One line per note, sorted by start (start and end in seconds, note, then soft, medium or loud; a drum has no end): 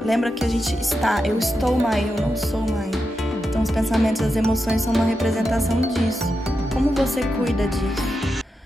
0.00 0.12 B4 medium
0.16 0.35 B3 medium
0.16 0.35 D4 medium
0.16 0.35 G4 medium
0.41 0.52 D2 loud
0.41 0.60 D4 medium
0.41 0.60 F4 medium
0.41 0.60 A4 loud
0.41 0.67 G5 loud
0.41 kick loud
0.41 closed hi-hat medium
0.41 crash loud
0.66 0.77 D2 medium
0.66 0.85 D4 medium
0.66 0.85 F4 medium
0.66 0.85 B4 medium
0.66 0.78 F5 loud
0.66 kick medium
0.66 closed hi-hat medium
0.91 1.02 D2 loud
0.91 1.10 D4 medium
0.91 1.10 F4 medium
0.91 1.11 A4 loud
0.91 1.03 D5 loud
0.91 snare loud
0.91 closed hi-hat medium
1.17 1.28 D2 loud
1.17 1.36 D4 medium
1.17 1.36 F4 medium
1.17 1.36 B4 loud
1.17 1.43 D5 loud
1.17 closed hi-hat medium
1.29 mid tom medium
1.42 1.61 D4 medium
1.42 1.61 F4 medium
1.42 1.61 A4 medium
1.42 1.81 E5 loud
1.42 kick medium
1.42 closed hi-hat medium
1.55 1.65 D2 medium
1.55 mid tom medium
1.67 1.78 D2 loud
1.67 1.86 D4 medium
1.67 1.86 F4 medium
1.67 1.86 A4 medium
1.67 closed hi-hat medium
1.80 2.15 D5 medium
1.92 2.03 D2 loud
1.92 2.11 D4 medium
1.92 2.11 F4 medium
1.92 2.11 A4 medium
1.92 snare loud
1.92 closed hi-hat medium
2.17 2.28 D3 loud
2.17 2.37 D4 medium
2.17 2.37 F4 medium
2.17 2.37 A4 medium
2.17 2.41 D5 medium
2.17 kick medium
2.17 closed hi-hat medium
2.17 mid tom medium
2.43 2.54 D2 loud
2.43 2.62 D4 loud
2.43 2.62 F4 medium
2.43 2.62 A4 loud
2.43 4.15 A4 medium
2.43 kick loud
2.43 closed hi-hat medium
2.68 2.79 D2 loud
2.68 2.87 D4 medium
2.68 2.87 F4 medium
2.68 2.87 A4 medium
2.68 closed hi-hat medium
2.93 3.04 D2 loud
2.93 3.12 D4 medium
2.93 3.12 F4 medium
2.93 3.12 A4 loud
2.93 snare loud
2.93 closed hi-hat medium
3.18 3.29 D2 loud
3.18 3.37 D4 loud
3.18 3.37 F4 loud
3.18 3.37 A4 loud
3.18 closed hi-hat medium
3.31 mid tom medium
3.44 3.63 D4 medium
3.44 3.63 F4 medium
3.44 3.63 A4 loud
3.44 kick medium
3.44 closed hi-hat medium
3.56 3.67 D2 loud
3.56 mid tom medium
3.69 3.80 D2 loud
3.69 3.88 D4 medium
3.69 3.88 F4 medium
3.69 3.88 A4 loud
3.69 kick loud
3.69 closed hi-hat medium
3.94 4.05 D2 loud
3.94 4.13 D4 medium
3.94 4.13 F4 medium
3.94 4.13 B4 loud
3.94 snare loud
3.94 closed hi-hat medium
4.19 4.30 D3 loud
4.19 4.38 D4 medium
4.19 4.38 F4 medium
4.19 4.38 A4 loud
4.19 kick medium
4.19 closed hi-hat medium
4.19 mid tom medium
4.44 4.55 F2 loud
4.44 4.63 C4 medium
4.44 4.63 F4 medium
4.44 4.63 A4 loud
4.44 4.70 A5 loud
4.44 kick loud
4.44 closed hi-hat medium
4.70 4.80 F2 loud
4.70 4.89 C4 medium
4.70 4.89 F4 medium
4.70 4.89 A4 medium
4.70 4.96 F5 loud
4.70 kick medium
4.70 closed hi-hat medium
4.95 5.06 F2 loud
4.95 5.14 C4 loud
4.95 5.14 F4 medium
4.95 5.14 G4 loud
4.95 5.19 D5 medium
4.95 snare loud
4.95 closed hi-hat medium
5.20 5.31 F2 loud
5.20 5.39 C4 loud
5.20 5.39 F4 medium
5.20 5.39 G4 loud
5.20 5.46 D5 medium
5.20 closed hi-hat medium
5.33 mid tom medium
5.45 5.64 C4 medium
5.45 5.64 F4 medium
5.45 5.64 A4 medium
5.45 5.81 E5 loud
5.45 kick medium
5.45 closed hi-hat medium
5.58 5.69 F2 loud
5.58 mid tom medium
5.70 5.81 F2 medium
5.70 5.90 C4 medium
5.70 5.90 F4 medium
5.70 5.90 A4 medium
5.70 closed hi-hat medium
5.83 6.18 F5 medium
5.95 6.06 F2 loud
5.95 6.15 C4 medium
5.95 6.15 F4 medium
5.95 6.15 B4 medium
5.95 snare loud
5.95 closed hi-hat medium
6.21 6.32 F3 loud
6.21 6.40 C4 medium
6.21 6.40 F4 medium
6.21 6.40 A4 medium
6.21 6.44 A5 loud
6.21 kick medium
6.21 closed hi-hat medium
6.21 mid tom medium
6.46 6.57 G1 loud
6.46 6.65 C4 loud
6.46 6.65 D4 medium
6.46 6.65 G4 loud
6.46 8.19 G5 medium
6.46 kick loud
6.46 closed hi-hat medium
6.58 mid tom medium
6.71 6.82 G1 loud
6.71 6.90 C4 medium
6.71 6.90 D4 medium
6.71 6.90 G4 medium
6.71 kick loud
6.71 closed hi-hat medium
6.96 7.07 G1 loud
6.96 7.16 C4 loud
6.96 7.16 D4 medium
6.96 7.16 G4 loud
6.96 snare loud
6.96 closed hi-hat medium
7.22 7.33 G1 loud
7.22 7.41 C4 loud
7.22 7.41 D4 loud
7.22 7.41 G4 loud
7.22 7.45 E5 medium
7.22 closed hi-hat medium
7.35 mid tom medium
7.47 7.66 C4 medium
7.47 7.66 D4 medium
7.47 7.66 G4 loud
7.47 7.94 G5 medium
7.47 kick medium
7.47 closed hi-hat medium
7.47 reverse cymbal medium
7.60 7.70 G1 loud
7.72 7.83 G1 loud
7.72 7.91 C4 medium
7.72 7.91 D4 medium
7.72 7.91 G4 loud
7.72 kick medium
7.72 closed hi-hat medium
7.97 8.08 G1 loud
7.97 8.16 C4 medium
7.97 8.16 D4 medium
7.97 8.16 E4 loud
7.97 8.41 C6 medium
7.97 snare loud
7.97 closed hi-hat medium
8.23 8.33 G2 loud
8.23 8.41 C4 medium
8.23 8.41 D4 medium
8.23 8.41 G4 loud
8.23 kick medium
8.23 closed hi-hat medium
8.23 mid tom medium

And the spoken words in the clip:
Lembra que a gente está, eu estou mãe, eu não sou mãe. Então, os pensamentos e as emoções são uma representação disso. Como você cuida disso?